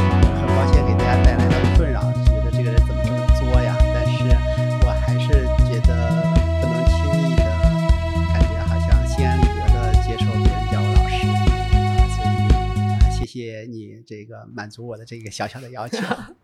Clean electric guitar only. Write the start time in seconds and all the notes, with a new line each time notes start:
0.09 F#3 B3 E4
0.35 muted clean electric guitar stroke
0.47 F#3 B3 E4
0.61 muted clean electric guitar stroke
0.73 muted clean electric guitar stroke
0.87 muted clean electric guitar stroke
0.99 F#3 B3 E4
1.12 F#3 B3 E4
1.26 muted clean electric guitar stroke
1.39 muted clean electric guitar stroke
1.50 F#3 B3 E4
1.64 F#3 B3 E4